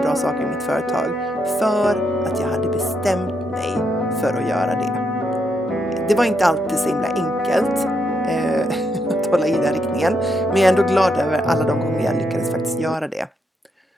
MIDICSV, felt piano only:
0, 0, Header, 1, 2, 480
1, 0, Start_track
1, 0, Tempo, 480769
1, 1832, Time_signature, 4, 2, 24, 8
1, 12923, End_track
2, 0, Start_track
2, 0, Title_t, "Felt piano"
2, 0, Program_c, 0, 0
2, 0, Note_on_c, 0, 40, 57
2, 0, Note_on_c, 0, 52, 61
2, 0, Note_on_c, 0, 59, 88
2, 0, Note_on_c, 0, 69, 84
2, 0, Note_on_c, 0, 73, 94
2, 109, Control_c, 0, 64, 127
2, 358, Note_off_c, 0, 59, 0
2, 360, Note_off_c, 0, 69, 0
2, 363, Note_off_c, 0, 73, 0
2, 387, Note_on_c, 0, 59, 70
2, 389, Note_on_c, 0, 69, 65
2, 395, Note_on_c, 0, 76, 77
2, 834, Note_off_c, 0, 59, 0
2, 835, Note_off_c, 0, 69, 0
2, 838, Note_off_c, 0, 76, 0
2, 869, Note_on_c, 0, 59, 76
2, 873, Note_on_c, 0, 69, 73
2, 876, Note_on_c, 0, 71, 88
2, 1315, Note_off_c, 0, 59, 0
2, 1317, Note_off_c, 0, 69, 0
2, 1318, Note_off_c, 0, 71, 0
2, 1346, Note_on_c, 0, 59, 67
2, 1351, Note_on_c, 0, 69, 62
2, 1354, Note_on_c, 0, 73, 74
2, 1793, Note_off_c, 0, 59, 0
2, 1794, Note_off_c, 0, 40, 0
2, 1794, Note_off_c, 0, 52, 0
2, 1796, Note_off_c, 0, 69, 0
2, 1797, Note_off_c, 0, 73, 0
2, 1826, Note_on_c, 0, 59, 91
2, 1829, Note_on_c, 0, 66, 86
2, 1830, Note_on_c, 0, 30, 64
2, 1830, Note_on_c, 0, 42, 65
2, 1835, Note_on_c, 0, 74, 99
2, 1846, Control_c, 0, 64, 0
2, 2022, Control_c, 0, 64, 127
2, 2273, Note_off_c, 0, 59, 0
2, 2274, Note_off_c, 0, 66, 0
2, 2277, Note_off_c, 0, 74, 0
2, 2308, Note_on_c, 0, 59, 70
2, 2315, Note_on_c, 0, 66, 66
2, 2319, Note_on_c, 0, 74, 80
2, 2754, Note_off_c, 0, 59, 0
2, 2757, Note_off_c, 0, 66, 0
2, 2759, Note_off_c, 0, 74, 0
2, 2782, Note_on_c, 0, 59, 62
2, 2787, Note_on_c, 0, 66, 59
2, 2790, Note_on_c, 0, 74, 66
2, 3231, Note_off_c, 0, 59, 0
2, 3233, Note_off_c, 0, 66, 0
2, 3235, Note_off_c, 0, 74, 0
2, 3257, Note_on_c, 0, 59, 69
2, 3264, Note_on_c, 0, 66, 61
2, 3265, Note_on_c, 0, 74, 75
2, 3708, Note_off_c, 0, 59, 0
2, 3710, Note_off_c, 0, 30, 0
2, 3710, Note_off_c, 0, 42, 0
2, 3712, Note_off_c, 0, 66, 0
2, 3712, Note_off_c, 0, 74, 0
2, 3743, Note_on_c, 0, 57, 85
2, 3747, Note_on_c, 0, 33, 58
2, 3747, Note_on_c, 0, 60, 76
2, 3748, Note_on_c, 0, 45, 60
2, 3751, Note_on_c, 0, 71, 94
2, 3765, Control_c, 0, 64, 0
2, 3957, Control_c, 0, 64, 127
2, 4191, Note_off_c, 0, 57, 0
2, 4193, Note_off_c, 0, 60, 0
2, 4195, Note_off_c, 0, 71, 0
2, 4222, Note_on_c, 0, 57, 67
2, 4224, Note_on_c, 0, 48, 63
2, 4226, Note_on_c, 0, 71, 78
2, 4670, Note_off_c, 0, 57, 0
2, 4672, Note_off_c, 0, 48, 0
2, 4672, Note_off_c, 0, 71, 0
2, 4705, Note_on_c, 0, 57, 76
2, 4710, Note_on_c, 0, 48, 67
2, 4714, Note_on_c, 0, 71, 82
2, 5152, Note_off_c, 0, 57, 0
2, 5154, Note_off_c, 0, 48, 0
2, 5157, Note_off_c, 0, 71, 0
2, 5189, Note_on_c, 0, 57, 63
2, 5191, Note_on_c, 0, 60, 59
2, 5195, Note_on_c, 0, 71, 71
2, 5628, Note_off_c, 0, 33, 0
2, 5629, Note_off_c, 0, 45, 0
2, 5634, Note_off_c, 0, 57, 0
2, 5635, Note_off_c, 0, 60, 0
2, 5637, Note_off_c, 0, 71, 0
2, 5668, Note_on_c, 0, 55, 89
2, 5670, Note_on_c, 0, 64, 80
2, 5672, Note_on_c, 0, 40, 61
2, 5672, Note_on_c, 0, 52, 56
2, 5675, Note_on_c, 0, 71, 94
2, 5681, Control_c, 0, 64, 0
2, 5839, Control_c, 0, 64, 127
2, 6113, Note_off_c, 0, 55, 0
2, 6114, Note_off_c, 0, 64, 0
2, 6117, Note_off_c, 0, 71, 0
2, 6153, Note_on_c, 0, 55, 70
2, 6153, Note_on_c, 0, 64, 64
2, 6160, Note_on_c, 0, 71, 75
2, 6596, Note_off_c, 0, 55, 0
2, 6596, Note_off_c, 0, 64, 0
2, 6600, Note_off_c, 0, 71, 0
2, 6628, Note_on_c, 0, 55, 60
2, 6630, Note_on_c, 0, 64, 58
2, 6636, Note_on_c, 0, 71, 73
2, 7074, Note_off_c, 0, 55, 0
2, 7075, Note_off_c, 0, 64, 0
2, 7077, Note_off_c, 0, 71, 0
2, 7108, Note_on_c, 0, 55, 65
2, 7113, Note_on_c, 0, 64, 58
2, 7116, Note_on_c, 0, 71, 69
2, 7552, Note_off_c, 0, 40, 0
2, 7552, Note_off_c, 0, 52, 0
2, 7553, Note_off_c, 0, 55, 0
2, 7556, Note_off_c, 0, 64, 0
2, 7557, Note_off_c, 0, 71, 0
2, 7588, Note_on_c, 0, 57, 88
2, 7592, Note_on_c, 0, 52, 58
2, 7592, Note_on_c, 0, 61, 80
2, 7593, Note_on_c, 0, 40, 60
2, 7598, Note_on_c, 0, 70, 75
2, 7605, Control_c, 0, 64, 0
2, 7652, Note_off_c, 0, 70, 0
2, 7652, Note_on_c, 0, 71, 95
2, 7765, Control_c, 0, 64, 127
2, 8034, Note_off_c, 0, 57, 0
2, 8036, Note_off_c, 0, 61, 0
2, 8057, Note_off_c, 0, 71, 0
2, 8066, Note_on_c, 0, 57, 70
2, 8069, Note_on_c, 0, 61, 66
2, 8072, Note_on_c, 0, 71, 80
2, 8513, Note_off_c, 0, 57, 0
2, 8515, Note_off_c, 0, 61, 0
2, 8516, Note_off_c, 0, 71, 0
2, 8544, Note_on_c, 0, 57, 75
2, 8546, Note_on_c, 0, 61, 73
2, 8550, Note_on_c, 0, 71, 84
2, 8992, Note_off_c, 0, 57, 0
2, 8993, Note_off_c, 0, 61, 0
2, 8995, Note_off_c, 0, 71, 0
2, 9023, Note_on_c, 0, 57, 69
2, 9031, Note_on_c, 0, 61, 60
2, 9035, Note_on_c, 0, 71, 72
2, 9472, Note_off_c, 0, 57, 0
2, 9473, Note_off_c, 0, 40, 0
2, 9473, Note_off_c, 0, 52, 0
2, 9476, Note_off_c, 0, 61, 0
2, 9478, Note_off_c, 0, 71, 0
2, 9508, Note_on_c, 0, 59, 91
2, 9512, Note_on_c, 0, 30, 61
2, 9512, Note_on_c, 0, 42, 63
2, 9514, Note_on_c, 0, 66, 84
2, 9518, Note_on_c, 0, 74, 98
2, 9525, Control_c, 0, 64, 0
2, 9679, Control_c, 0, 64, 127
2, 9955, Note_off_c, 0, 59, 0
2, 9958, Note_off_c, 0, 66, 0
2, 9959, Note_off_c, 0, 74, 0
2, 9983, Note_on_c, 0, 59, 77
2, 9990, Note_on_c, 0, 66, 69
2, 9991, Note_on_c, 0, 71, 85
2, 10432, Note_off_c, 0, 59, 0
2, 10436, Note_off_c, 0, 66, 0
2, 10436, Note_off_c, 0, 71, 0
2, 10466, Note_on_c, 0, 59, 63
2, 10471, Note_on_c, 0, 66, 58
2, 10476, Note_on_c, 0, 74, 70
2, 10914, Note_off_c, 0, 59, 0
2, 10916, Note_off_c, 0, 66, 0
2, 10919, Note_off_c, 0, 74, 0
2, 10945, Note_on_c, 0, 59, 71
2, 10948, Note_on_c, 0, 66, 65
2, 10954, Note_on_c, 0, 76, 72
2, 11394, Note_off_c, 0, 30, 0
2, 11394, Note_off_c, 0, 42, 0
2, 11394, Note_off_c, 0, 59, 0
2, 11395, Note_off_c, 0, 66, 0
2, 11398, Note_off_c, 0, 76, 0
2, 11424, Note_on_c, 0, 47, 88
2, 11429, Note_on_c, 0, 45, 61
2, 11429, Note_on_c, 0, 69, 78
2, 11431, Note_on_c, 0, 33, 62
2, 11436, Note_on_c, 0, 72, 99
2, 11448, Control_c, 0, 64, 0
2, 11613, Control_c, 0, 64, 127
2, 11873, Note_off_c, 0, 47, 0
2, 11876, Note_off_c, 0, 69, 0
2, 11879, Note_off_c, 0, 72, 0
2, 11911, Note_on_c, 0, 47, 75
2, 11912, Note_on_c, 0, 69, 66
2, 11916, Note_on_c, 0, 72, 81
2, 12358, Note_off_c, 0, 47, 0
2, 12358, Note_off_c, 0, 69, 0
2, 12360, Note_off_c, 0, 72, 0
2, 12395, Note_on_c, 0, 59, 74
2, 12396, Note_on_c, 0, 69, 69
2, 12402, Note_on_c, 0, 71, 80
2, 12840, Note_off_c, 0, 59, 0
2, 12840, Note_off_c, 0, 69, 0
2, 12843, Note_off_c, 0, 71, 0
2, 12869, Note_on_c, 0, 59, 77
2, 12875, Note_on_c, 0, 69, 72
2, 12878, Note_on_c, 0, 71, 86
2, 12923, Note_off_c, 0, 33, 0
2, 12923, Note_off_c, 0, 45, 0
2, 12923, Note_off_c, 0, 59, 0
2, 12923, Note_off_c, 0, 69, 0
2, 12923, Note_off_c, 0, 71, 0
2, 12923, End_track
0, 0, End_of_file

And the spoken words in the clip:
bra saker i mitt företag för att jag hade bestämt mig för att göra det. Det var inte alltid så himla enkelt eh, att hålla i den riktningen. Men jag är ändå glad över alla de gånger jag lyckades faktiskt göra det.